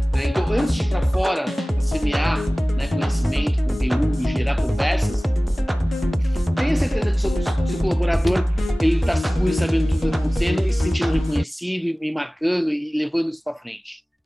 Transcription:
0.02 closed hi-hat
0.13 C#2 G#4, open hi-hat
0.24 C#2 C#4, closed hi-hat
0.36 kick, clap, closed hi-hat
0.47 G#1 G#4, closed hi-hat, high conga
0.58 C#4, clap, open hi-hat
0.69 C#2, closed hi-hat, high conga
0.80 G#4, kick, closed hi-hat
0.91 C#4, closed hi-hat
1.02 C#2, kick, open hi-hat
1.13 C#2 C#5, open hi-hat
1.25 G#4, clap, closed hi-hat
1.36 closed hi-hat
1.47 C#4, snare, open hi-hat
1.58 C4, snare, closed hi-hat
1.69 G#3, kick, closed hi-hat
1.80 closed hi-hat
1.91 G#1 D#4, open hi-hat
2.02 G#1 G#3, closed hi-hat
2.13 kick, clap, closed hi-hat
2.25 G#2 D#4, closed hi-hat, high conga
2.36 G#3, open hi-hat
2.47 G#1, closed hi-hat, high conga
2.58 D#4, kick, closed hi-hat
2.69 G#3, closed hi-hat
2.80 G#1, open hi-hat
2.91 G#2 D#4, closed hi-hat, high conga
3.02 G#3, kick, clap, closed hi-hat
3.13 closed hi-hat, high conga
3.24 G#2 D#4, open hi-hat
3.35 G#1 G#3, closed hi-hat
3.47 kick, closed hi-hat
3.58 D#4, closed hi-hat
3.69 G#1 G#3, open hi-hat
3.80 G#1, closed hi-hat
3.91 D#4, kick, clap, closed hi-hat
4.02 G#2 G#3, closed hi-hat, high conga
4.13 open hi-hat
4.25 G#1 D#4, closed hi-hat, high conga
4.36 G#3, kick, closed hi-hat
4.47 closed hi-hat
4.58 G#1 D#4, kick, open hi-hat
4.69 G#2 G#3, open hi-hat
4.80 kick, clap, closed hi-hat
4.91 D#4, closed hi-hat
5.02 G#2 G#3, open hi-hat
5.13 G#1, closed hi-hat
5.25 C4, kick, closed hi-hat
5.36 F3, closed hi-hat
5.47 F1, open hi-hat
5.58 F1 C4, closed hi-hat
5.69 F3, kick, clap, closed hi-hat
5.80 F2, closed hi-hat, high conga
5.91 C4, open hi-hat
6.02 F1 F3, closed hi-hat, high conga
6.13 kick, closed hi-hat
6.24 C4, closed hi-hat
6.35 F1 F3, open hi-hat
6.47 F2, closed hi-hat, high conga
6.58 C4, kick, clap, closed hi-hat
6.69 F3, closed hi-hat, high conga
6.80 F2, open hi-hat
6.91 F1 C4, closed hi-hat
7.02 F3, kick, closed hi-hat
7.14 closed hi-hat
7.24 F1 C4, open hi-hat
7.36 F1 F3, closed hi-hat
7.47 kick, clap, closed hi-hat
7.58 F2 C4, closed hi-hat, high conga
7.69 F3, open hi-hat
7.80 F1, closed hi-hat, high conga
7.91 C4, kick, closed hi-hat
8.02 F3, closed hi-hat
8.13 F1, kick, open hi-hat
8.24 F2 G3
8.35 F3, kick, clap, closed hi-hat
8.47 closed hi-hat
8.58 F1 G#3, open hi-hat
8.69 F1 F4, closed hi-hat
8.80 D#3, kick, closed hi-hat, ride
8.91 closed hi-hat
9.02 D#2 A#3, open hi-hat
9.13 D#2 D#3, closed hi-hat
9.24 kick, clap, closed hi-hat, ride
9.35 D#1 A#3, closed hi-hat, high conga
9.47 D#3, open hi-hat
9.58 D#2, closed hi-hat, high conga
9.69 A#3, kick, closed hi-hat, ride
9.80 D#3, closed hi-hat
9.91 D#2, open hi-hat
10.02 D#1 A#3, closed hi-hat, high conga
10.13 D#3, kick, clap, closed hi-hat, ride
10.24 closed hi-hat, high conga
10.36 D#1 A#3, open hi-hat
10.47 D#2 D#3, closed hi-hat
10.58 kick, closed hi-hat, ride
10.69 A#3, closed hi-hat
10.80 D#2 D#3, open hi-hat
10.91 D#2, closed hi-hat
11.02 A#3, kick, clap, closed hi-hat, ride
11.13 D#1 D#3, closed hi-hat, high conga
11.24 open hi-hat
11.36 D#2 A#3, closed hi-hat, high conga

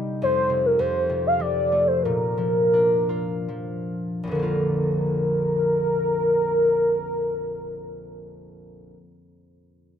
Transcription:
Already playing: C3 G3 A#3 D#4 G4
0.22 F2 C5
0.49 C3
0.66 A#4
0.79 F2 C5
1.09 C3
1.27 F5
1.39 F3 D5
1.72 A3
1.87 C5
2.03 A#2 A#4
2.37 F3
2.73 D4
3.09 F4
3.48 F3
4.23 A#1 F2
4.31 D3 F3 A#4
4.39 A#3 F4

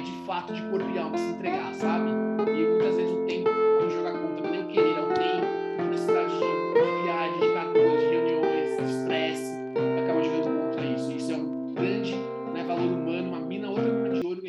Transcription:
Already playing: F2 C4
0.48 A3
0.80 F2, kick
1.14 F4
1.46 G4
1.80 F2 A3, kick
2.39 G#4
2.47 A4
2.80 F2, kick
3.46 A4
3.80 F3 D#4, kick
4.14 D#4
4.44 G4
4.77 F3 A4, kick
5.10 F#4
5.38 F#4
5.42 G4
5.78 F3 D#4, kick
6.08 A4
6.42 C5
6.75 C5, kick
6.79 F3
7.41 A4
7.75 C3 A4, kick
7.89 A#4
8.13 E4
8.43 G4
8.70 A4
8.78 C3, kick
9.10 G4
9.76 C3 A#4, kick
10.12 E4
10.46 C4
10.78 C3, kick
11.76 C3 A#3, kick
12.12 C4
12.46 A#3
12.77 C3, kick
13.76 C3 A#3, kick
14.11 C4

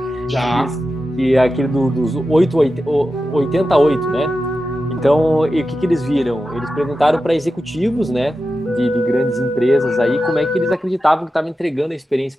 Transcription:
Already playing: B1 B2 F#4
0.51 E3
3.11 G4
3.23 G4
3.32 F#4
4.98 B3
7.66 B1 B2
7.97 A3
8.38 G4
8.66 B4
9.67 B4

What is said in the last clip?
Já. Que é aquele do, dos 8, 88, né? Então, o que, que eles viram? Eles perguntaram para executivos, né, de, de, grandes empresas aí, como é que eles acreditavam que estava entregando a experiência